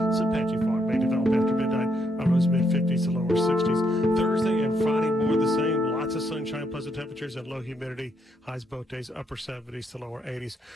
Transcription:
Already playing: A3
0.61 A3
0.93 C4
1.26 A3 A4
2.26 F3
2.59 A3
3.30 F4 A4
3.66 A3
4.03 A3 A4
4.42 A3
4.81 A4
5.22 A3
5.26 C4 E4
5.34 A4

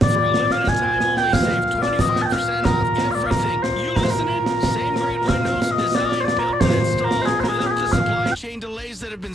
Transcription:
0.01 A#2 D5, concert bass drum, snare
0.34 snare
0.51 F5, snare
0.67 G#5, concert bass drum, snare
1.00 snare
1.17 G5, snare
1.33 F5, concert bass drum, snare
1.66 snare
1.82 D5, snare
1.99 D#5, concert bass drum, snare
2.16 snare
2.22 G5 A5
2.32 F5, snare
2.65 A#4, concert bass drum, snare
2.98 snare
3.11 D5 F5
3.26 F5
3.31 A#4, concert bass drum, snare
3.62 C5, snare
3.96 A#4, concert bass drum, snare
4.03 C5
4.10 A#4
4.46 snare
4.63 concert bass drum, snare
4.96 snare
5.28 F5, concert bass drum, snare
5.45 snare
5.62 snare
5.72 D#5
5.78 snare
5.95 D5, snare
6.05 D#5
6.09 D5, snare
6.21 C5 D5
6.28 snare
6.39 A#4
6.53 D5
6.60 C5, concert bass drum, snare
6.94 snare
7.04 A#4
7.11 snare
7.22 G#4 C5
7.27 snare
7.40 A#4 C5, snare
7.49 G#4
7.60 snare
7.66 G4
7.71 G#4
7.92 F5, concert bass drum, snare
8.26 snare
8.32 G5

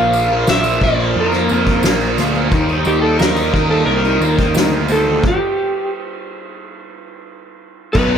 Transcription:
Already playing: A#1 A#2 A#3 F4 D5 F5
0.00 F3
0.13 ride, tambourine
0.30 F3 A#3
0.47 A#1 A#2 F3 A#3 E5, snare, ride, tambourine
0.64 tambourine
0.81 A#1 A#2 F3 A#3 D5, kick, ride
1.00 F3 A#3
1.14 F2, ride
1.20 A#4
1.32 A#3, snare, tambourine
1.36 F3
1.49 F2 A#2 F3 A#3, ride, tambourine
1.67 F3 A#3, kick, tambourine
1.83 A#1 A#2 F3, snare, ride, tambourine
1.87 A#3
2.01 tambourine
2.17 D2 A#2 F3 A#3, snare, ride, tambourine
2.35 A#3, tambourine
2.39 F3
2.52 D#2 D#3 A#3 D#4, kick, ride, tambourine
2.56 G3 D#4 C5
2.69 D#4, tambourine
2.73 A#3
2.85 D#2 G4, ride, tambourine
3.02 D#4 A4
3.06 A#3
3.19 D#2 D#3 A#3 A#4, snare, ride, tambourine
3.24 D#4
3.36 tambourine
3.52 D#2 D#3 A#3 D#4, kick, ride
3.70 A#3 D#4 A4
3.86 C2 A#4, ride
4.05 A#3 D#4, tambourine
4.20 D#2 D#3 A#3 D#4, ride, tambourine
4.39 A#3 D#4, kick, tambourine
4.54 D2 D#3 A#3, snare, ride, tambourine
4.58 D#4
4.72 tambourine
4.88 D#3 A#3 A4, ride, tambourine
4.93 D#4
5.07 A#3 D#4
5.23 kick, crash
5.28 G4
7.93 B1 B2 F#3 D#4 B4, kick, crash, tambourine
7.98 B3

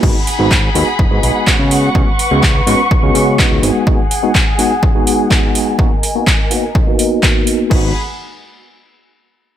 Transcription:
0.02 G#1 G#3 B3 D#4 F#4 G#4 F#5 B5, kick, crash
0.27 open hi-hat
0.39 G#1 G#3 B3 D#4 F#4
0.51 kick, clap
0.75 D#2 G#3 B3 D#4 F#4, open hi-hat
0.99 F#1, kick
1.10 G#2 G#3 B3 D#4 F#4
1.23 B1, open hi-hat
1.47 G#3 B3 C#4 F#4, kick, clap
1.59 C#3
1.71 B4 C#6, open hi-hat
1.95 C#2 G#3 B3 C#4 F#4, kick
2.19 open hi-hat
2.31 C#2 G#3 B3 C#4 F#4
2.43 kick, clap
2.67 G#2 G#3 B3 C#4 F#4, open hi-hat
2.91 kick
3.03 C#2 G#3 B3 C#4 F#4
3.15 C#3, open hi-hat
3.39 B3 D#4 F#4, kick, clap
3.51 C#2
3.63 G#1 G#4 F#5 G#5, open hi-hat
3.87 G#3 B3 D#4 F#4, kick
4.11 open hi-hat
4.22 G#3 B3 D#4 F#4
4.35 kick, clap
4.58 G#3 B3 D#4 F#4, open hi-hat
4.83 kick
4.95 G#3 B3 D#4 F#4
5.07 open hi-hat
5.30 G#3 B3 D#4 F#4, kick, clap
5.55 open hi-hat
5.78 A#3 B3 D#4 F#4 A#4 D#5, kick
6.03 open hi-hat
6.15 A#3 B3 D#4 F#4
6.27 kick, clap
6.51 A#3 B3 D#4 F#4, open hi-hat
6.75 kick
6.87 A#3 B3 D#4 F#4
6.99 open hi-hat
7.23 A#3 B3, kick, clap
7.47 open hi-hat
7.70 G#1 G#3 B3 D#4 F#4 G#4 F#5 B5, kick, crash

